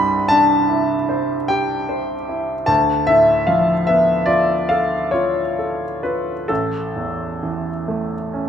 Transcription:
0, 0, Header, 1, 2, 480
1, 0, Start_track
1, 0, Tempo, 795756
1, 1622, Time_signature, 9, 3, 24, 8
1, 2585, Tempo, 843882
1, 3065, Tempo, 911854
1, 4831, End_track
2, 0, Start_track
2, 0, Title_t, "Grand piano"
2, 0, Program_c, 0, 0
2, 0, Control_c, 0, 64, 127
2, 0, Note_on_c, 0, 36, 53
2, 0, Note_on_c, 0, 43, 38
2, 0, Note_on_c, 0, 55, 41
2, 0, Note_on_c, 0, 83, 84
2, 0, Note_on_c, 0, 84, 96
2, 91, Note_off_c, 0, 43, 0
2, 172, Note_on_c, 0, 81, 92
2, 179, Note_off_c, 0, 83, 0
2, 186, Note_on_c, 0, 62, 47
2, 330, Note_off_c, 0, 55, 0
2, 418, Note_on_c, 0, 64, 39
2, 571, Note_off_c, 0, 62, 0
2, 657, Note_on_c, 0, 72, 37
2, 808, Note_off_c, 0, 64, 0
2, 895, Note_on_c, 0, 79, 78
2, 901, Note_off_c, 0, 81, 0
2, 904, Note_on_c, 0, 67, 40
2, 1046, Note_off_c, 0, 72, 0
2, 1140, Note_on_c, 0, 72, 35
2, 1285, Note_off_c, 0, 67, 0
2, 1381, Note_on_c, 0, 64, 35
2, 1522, Note_off_c, 0, 72, 0
2, 1598, Note_off_c, 0, 36, 0
2, 1606, Note_on_c, 0, 81, 78
2, 1613, Note_on_c, 0, 38, 48
2, 1615, Note_off_c, 0, 79, 0
2, 1621, Note_off_c, 0, 64, 0
2, 1632, Control_c, 0, 64, 0
2, 1633, Note_off_c, 0, 84, 0
2, 1735, Control_c, 0, 64, 127
2, 1850, Note_on_c, 0, 76, 87
2, 1856, Note_off_c, 0, 81, 0
2, 1866, Note_on_c, 0, 45, 39
2, 2091, Note_on_c, 0, 77, 65
2, 2096, Note_off_c, 0, 76, 0
2, 2097, Note_on_c, 0, 53, 39
2, 2246, Note_off_c, 0, 45, 0
2, 2333, Note_on_c, 0, 76, 76
2, 2335, Note_off_c, 0, 77, 0
2, 2343, Note_on_c, 0, 59, 40
2, 2483, Note_off_c, 0, 53, 0
2, 2568, Note_on_c, 0, 74, 71
2, 2572, Note_on_c, 0, 65, 34
2, 2581, Note_off_c, 0, 76, 0
2, 2726, Note_off_c, 0, 59, 0
2, 2813, Note_off_c, 0, 74, 0
2, 2814, Note_on_c, 0, 77, 66
2, 2825, Note_on_c, 0, 69, 31
2, 2960, Note_off_c, 0, 65, 0
2, 3055, Note_on_c, 0, 73, 62
2, 3061, Note_off_c, 0, 77, 0
2, 3069, Note_on_c, 0, 65, 35
2, 3205, Note_off_c, 0, 69, 0
2, 3306, Note_on_c, 0, 69, 26
2, 3442, Note_off_c, 0, 65, 0
2, 3533, Note_off_c, 0, 73, 0
2, 3540, Note_on_c, 0, 71, 53
2, 3543, Note_on_c, 0, 65, 29
2, 3688, Note_off_c, 0, 69, 0
2, 3759, Note_off_c, 0, 38, 0
2, 3777, Note_on_c, 0, 69, 59
2, 3783, Note_on_c, 0, 33, 40
2, 3785, Note_off_c, 0, 71, 0
2, 3787, Note_off_c, 0, 65, 0
2, 3794, Control_c, 0, 64, 0
2, 3889, Control_c, 0, 64, 127
2, 4029, Note_on_c, 0, 40, 30
2, 4276, Note_on_c, 0, 52, 30
2, 4413, Note_off_c, 0, 40, 0
2, 4513, Note_on_c, 0, 57, 35
2, 4653, Note_off_c, 0, 52, 0
2, 4752, Note_on_c, 0, 61, 31
2, 4831, Note_off_c, 0, 33, 0
2, 4831, Note_off_c, 0, 57, 0
2, 4831, Note_off_c, 0, 61, 0
2, 4831, Note_off_c, 0, 69, 0
2, 4831, End_track
0, 0, End_of_file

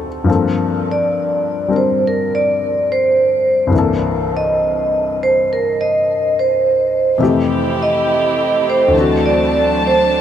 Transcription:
0, 0, Header, 1, 4, 480
1, 0, Start_track
1, 0, Tempo, 867052
1, 152, Time_signature, 4, 2, 24, 8
1, 5650, End_track
2, 0, Start_track
2, 0, Title_t, "Vibraphone"
2, 0, Program_c, 0, 11
2, 506, Note_on_c, 0, 74, 66
2, 944, Note_off_c, 0, 74, 0
2, 976, Note_on_c, 0, 72, 63
2, 1117, Note_off_c, 0, 72, 0
2, 1148, Note_on_c, 0, 70, 61
2, 1283, Note_off_c, 0, 70, 0
2, 1301, Note_on_c, 0, 74, 69
2, 1582, Note_off_c, 0, 74, 0
2, 1616, Note_on_c, 0, 72, 68
2, 2058, Note_off_c, 0, 72, 0
2, 2417, Note_on_c, 0, 75, 73
2, 2859, Note_off_c, 0, 75, 0
2, 2896, Note_on_c, 0, 72, 66
2, 3036, Note_off_c, 0, 72, 0
2, 3060, Note_on_c, 0, 70, 64
2, 3199, Note_off_c, 0, 70, 0
2, 3215, Note_on_c, 0, 75, 75
2, 3500, Note_off_c, 0, 75, 0
2, 3539, Note_on_c, 0, 72, 56
2, 3982, Note_off_c, 0, 72, 0
2, 4332, Note_on_c, 0, 75, 77
2, 4779, Note_off_c, 0, 75, 0
2, 4814, Note_on_c, 0, 72, 63
2, 4958, Note_off_c, 0, 72, 0
2, 4970, Note_on_c, 0, 69, 45
2, 5116, Note_off_c, 0, 69, 0
2, 5124, Note_on_c, 0, 74, 70
2, 5416, Note_off_c, 0, 74, 0
2, 5465, Note_on_c, 0, 72, 65
2, 5650, Note_off_c, 0, 72, 0
2, 5650, End_track
3, 0, Start_track
3, 0, Title_t, "String section"
3, 0, Program_c, 1, 48
3, 3981, Note_on_c, 1, 57, 54
3, 3983, Note_on_c, 1, 67, 64
3, 3984, Note_on_c, 1, 64, 53
3, 3988, Note_on_c, 1, 60, 55
3, 4938, Note_off_c, 1, 64, 0
3, 4938, Note_off_c, 1, 67, 0
3, 4954, Note_on_c, 1, 54, 60
3, 4957, Note_on_c, 1, 81, 68
3, 4960, Note_on_c, 1, 62, 56
3, 5650, Note_off_c, 1, 54, 0
3, 5650, Note_off_c, 1, 57, 0
3, 5650, Note_off_c, 1, 60, 0
3, 5650, Note_off_c, 1, 62, 0
3, 5650, Note_off_c, 1, 81, 0
3, 5650, End_track
4, 0, Start_track
4, 0, Title_t, "Grand piano"
4, 0, Program_c, 2, 0
4, 0, Control_c, 2, 64, 127
4, 0, Note_on_c, 2, 38, 43
4, 0, Note_on_c, 2, 50, 37
4, 0, Note_on_c, 2, 60, 37
4, 0, Note_on_c, 2, 63, 39
4, 0, Note_on_c, 2, 66, 47
4, 0, Note_on_c, 2, 69, 43
4, 0, Note_on_c, 2, 72, 37
4, 133, Note_on_c, 2, 43, 49
4, 140, Note_off_c, 2, 38, 0
4, 140, Note_on_c, 2, 53, 44
4, 147, Note_off_c, 2, 50, 0
4, 149, Note_on_c, 2, 58, 44
4, 150, Note_off_c, 2, 60, 0
4, 156, Note_off_c, 2, 69, 0
4, 158, Note_on_c, 2, 60, 44
4, 160, Control_c, 2, 64, 0
4, 162, Note_off_c, 2, 63, 0
4, 162, Note_off_c, 2, 72, 0
4, 164, Note_on_c, 2, 69, 53
4, 169, Note_off_c, 2, 66, 0
4, 252, Control_c, 2, 64, 127
4, 928, Note_off_c, 2, 60, 0
4, 932, Note_on_c, 2, 55, 38
4, 936, Note_on_c, 2, 60, 38
4, 940, Note_on_c, 2, 62, 36
4, 946, Note_on_c, 2, 70, 42
4, 2031, Note_on_c, 2, 36, 52
4, 2037, Note_off_c, 2, 43, 0
4, 2046, Note_on_c, 2, 43, 47
4, 2057, Note_on_c, 2, 50, 47
4, 2059, Note_off_c, 2, 55, 0
4, 2060, Note_off_c, 2, 53, 0
4, 2061, Note_off_c, 2, 60, 0
4, 2063, Note_off_c, 2, 62, 0
4, 2064, Note_off_c, 2, 58, 0
4, 2066, Note_off_c, 2, 70, 0
4, 2069, Note_on_c, 2, 52, 48
4, 2071, Note_off_c, 2, 69, 0
4, 2073, Control_c, 2, 64, 0
4, 2084, Note_on_c, 2, 58, 48
4, 2095, Note_on_c, 2, 69, 58
4, 2164, Control_c, 2, 64, 127
4, 3971, Note_off_c, 2, 36, 0
4, 3974, Note_on_c, 2, 41, 53
4, 3976, Note_off_c, 2, 52, 0
4, 3978, Note_off_c, 2, 43, 0
4, 3979, Note_on_c, 2, 48, 49
4, 3983, Note_off_c, 2, 50, 0
4, 3985, Note_on_c, 2, 52, 50
4, 3993, Note_on_c, 2, 57, 49
4, 3994, Control_c, 2, 64, 0
4, 3997, Note_off_c, 2, 58, 0
4, 4001, Note_on_c, 2, 67, 58
4, 4003, Note_off_c, 2, 69, 0
4, 4086, Control_c, 2, 64, 127
4, 4915, Note_on_c, 2, 38, 52
4, 4932, Note_on_c, 2, 50, 43
4, 4938, Note_off_c, 2, 52, 0
4, 4943, Note_off_c, 2, 41, 0
4, 4945, Note_off_c, 2, 48, 0
4, 4946, Note_on_c, 2, 52, 44
4, 4952, Note_off_c, 2, 57, 0
4, 4956, Note_off_c, 2, 67, 0
4, 4957, Control_c, 2, 64, 0
4, 4962, Note_on_c, 2, 60, 43
4, 4978, Note_on_c, 2, 66, 56
4, 5058, Control_c, 2, 64, 127
4, 5650, Note_off_c, 2, 38, 0
4, 5650, Note_off_c, 2, 50, 0
4, 5650, Note_off_c, 2, 52, 0
4, 5650, Note_off_c, 2, 60, 0
4, 5650, Note_off_c, 2, 66, 0
4, 5650, End_track
0, 0, End_of_file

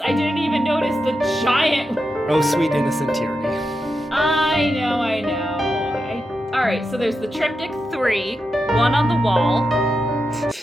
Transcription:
0, 0, Header, 1, 2, 480
1, 0, Start_track
1, 0, Key_signature, -2, "minor"
1, 0, Tempo, 766284
1, 48, Time_signature, 12, 3, 24, 8
1, 1486, Tempo, 724638
1, 3406, Tempo, 695249
1, 5326, Tempo, 681818
1, 7061, End_track
2, 0, Start_track
2, 0, Title_t, "Grand piano"
2, 0, Program_c, 0, 0
2, 0, Control_c, 0, 64, 127
2, 26, Note_on_c, 0, 70, 64
2, 45, Note_on_c, 0, 43, 51
2, 60, Control_c, 0, 64, 0
2, 156, Control_c, 0, 64, 127
2, 297, Note_on_c, 0, 58, 43
2, 510, Note_on_c, 0, 72, 66
2, 525, Note_on_c, 0, 62, 40
2, 527, Note_off_c, 0, 70, 0
2, 680, Note_off_c, 0, 58, 0
2, 753, Note_on_c, 0, 74, 79
2, 761, Note_off_c, 0, 72, 0
2, 775, Note_on_c, 0, 67, 49
2, 911, Note_off_c, 0, 62, 0
2, 1013, Note_on_c, 0, 62, 43
2, 1155, Note_off_c, 0, 67, 0
2, 1234, Note_on_c, 0, 72, 64
2, 1238, Note_off_c, 0, 74, 0
2, 1250, Note_on_c, 0, 67, 44
2, 1348, Note_on_c, 0, 69, 60
2, 1359, Note_off_c, 0, 72, 0
2, 1391, Note_off_c, 0, 62, 0
2, 1459, Note_off_c, 0, 43, 0
2, 1464, Note_on_c, 0, 70, 85
2, 1476, Note_off_c, 0, 69, 0
2, 1485, Note_on_c, 0, 50, 50
2, 1499, Control_c, 0, 64, 0
2, 1591, Note_on_c, 0, 72, 69
2, 1599, Note_off_c, 0, 70, 0
2, 1629, Control_c, 0, 64, 127
2, 1636, Note_off_c, 0, 67, 0
2, 1707, Note_on_c, 0, 74, 67
2, 1724, Note_off_c, 0, 72, 0
2, 1725, Note_on_c, 0, 58, 45
2, 1878, Note_off_c, 0, 50, 0
2, 1957, Note_on_c, 0, 72, 68
2, 1960, Note_off_c, 0, 74, 0
2, 1979, Note_on_c, 0, 62, 41
2, 2110, Note_off_c, 0, 58, 0
2, 2191, Note_on_c, 0, 74, 70
2, 2200, Note_off_c, 0, 72, 0
2, 2211, Note_on_c, 0, 67, 46
2, 2353, Note_off_c, 0, 62, 0
2, 2445, Note_on_c, 0, 62, 43
2, 2593, Note_off_c, 0, 67, 0
2, 2675, Note_on_c, 0, 75, 83
2, 2680, Note_off_c, 0, 74, 0
2, 2693, Note_on_c, 0, 67, 46
2, 2833, Note_off_c, 0, 62, 0
2, 2911, Note_on_c, 0, 77, 81
2, 2923, Note_off_c, 0, 75, 0
2, 2931, Note_off_c, 0, 67, 0
2, 2932, Note_on_c, 0, 43, 58
2, 2941, Control_c, 0, 64, 0
2, 3033, Control_c, 0, 64, 127
2, 3163, Note_on_c, 0, 60, 49
2, 3384, Note_on_c, 0, 75, 76
2, 3396, Note_off_c, 0, 77, 0
2, 3405, Note_on_c, 0, 63, 43
2, 3548, Note_off_c, 0, 60, 0
2, 3628, Note_on_c, 0, 79, 93
2, 3635, Note_off_c, 0, 75, 0
2, 3647, Note_on_c, 0, 67, 58
2, 3789, Note_off_c, 0, 63, 0
2, 3870, Note_on_c, 0, 72, 47
2, 4022, Note_off_c, 0, 67, 0
2, 4114, Note_on_c, 0, 67, 51
2, 4252, Note_off_c, 0, 72, 0
2, 4326, Note_off_c, 0, 43, 0
2, 4347, Note_on_c, 0, 55, 53
2, 4495, Note_off_c, 0, 67, 0
2, 4596, Note_on_c, 0, 60, 52
2, 4737, Note_off_c, 0, 55, 0
2, 4839, Note_on_c, 0, 63, 56
2, 4985, Note_off_c, 0, 60, 0
2, 5079, Note_on_c, 0, 67, 48
2, 5229, Note_off_c, 0, 63, 0
2, 5321, Note_on_c, 0, 72, 52
2, 5470, Note_off_c, 0, 67, 0
2, 5563, Note_on_c, 0, 67, 52
2, 5664, Note_on_c, 0, 74, 81
2, 5673, Note_off_c, 0, 79, 0
2, 5704, Note_off_c, 0, 72, 0
2, 5774, Note_on_c, 0, 70, 90
2, 5789, Note_off_c, 0, 74, 0
2, 5790, Note_on_c, 0, 34, 61
2, 5797, Note_off_c, 0, 67, 0
2, 5810, Control_c, 0, 64, 0
2, 5910, Control_c, 0, 64, 127
2, 6022, Note_on_c, 0, 58, 51
2, 6248, Note_on_c, 0, 72, 76
2, 6259, Note_off_c, 0, 70, 0
2, 6273, Note_on_c, 0, 62, 55
2, 6414, Note_off_c, 0, 58, 0
2, 6492, Note_on_c, 0, 75, 97
2, 6504, Note_off_c, 0, 72, 0
2, 6513, Note_on_c, 0, 67, 57
2, 6662, Note_off_c, 0, 62, 0
2, 6756, Note_on_c, 0, 62, 51
2, 6904, Note_off_c, 0, 67, 0
2, 6992, Note_off_c, 0, 75, 0
2, 6995, Note_on_c, 0, 74, 66
2, 7014, Note_on_c, 0, 67, 48
2, 7061, Note_off_c, 0, 34, 0
2, 7061, Note_off_c, 0, 62, 0
2, 7061, Note_off_c, 0, 67, 0
2, 7061, Note_off_c, 0, 74, 0
2, 7061, End_track
0, 0, End_of_file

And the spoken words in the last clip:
I didn't even notice the giant Oh, sweet innocent Tierney. I know, I know. I all right. So there's the triptych three, one on the wall.